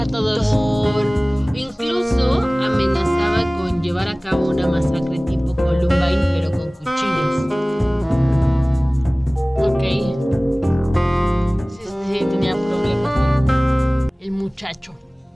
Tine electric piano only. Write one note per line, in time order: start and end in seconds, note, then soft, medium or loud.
0.00 0.41 C#3 medium
0.00 0.42 G#3 medium
0.00 0.42 C4 medium
0.00 0.42 D#4 medium
0.52 1.61 C#3 medium
0.52 1.61 G#3 medium
0.52 1.62 C4 medium
0.52 1.62 D#4 medium
2.10 2.94 C3 medium
2.10 2.94 G#3 medium
2.10 2.95 C4 medium
2.10 2.95 F4 medium
3.05 4.14 D#3 medium
3.05 4.15 F#3 medium
3.05 4.15 C#4 medium
3.05 4.15 F4 medium
4.31 4.59 D3 medium
4.31 4.60 F#3 medium
4.31 4.60 C4 medium
4.31 4.60 E4 loud
4.62 5.47 D3 medium
4.62 5.47 F#3 medium
4.62 5.47 C4 medium
4.62 5.47 E4 medium
5.58 6.67 D#3 medium
5.58 6.67 G3 medium
5.58 6.68 F4 medium
5.58 6.67 C5 medium
7.15 7.99 D#3 medium
7.15 8.00 C4 medium
7.15 8.00 F4 medium
7.15 7.99 G4 medium
8.09 9.19 C#3 medium
8.09 9.19 A#3 medium
8.09 9.19 C4 medium
8.09 9.20 E4 medium
9.67 10.52 C3 medium
9.67 10.52 C#3 medium
9.67 10.52 A#3 medium
9.67 9.77 F4 medium
9.75 10.56 G4 medium
10.62 11.72 F3 medium
10.62 11.72 G#3 medium
10.62 11.72 D#4 medium
10.62 11.72 G4 medium
12.20 13.04 F3 medium
12.20 13.05 C4 medium
12.20 13.05 D#4 medium
12.20 13.05 A#4 medium
13.14 13.24 D3 medium
13.14 14.09 A#3 medium
13.14 14.09 C4 medium
13.14 14.09 G4 medium
13.21 14.09 D#3 medium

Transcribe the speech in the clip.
A todos. Incluso amenazaba con llevar a cabo una masacre tipo Columbine, pero con cuchillos. Ok. Sí, sí, sí, tenía problemas el, el muchacho.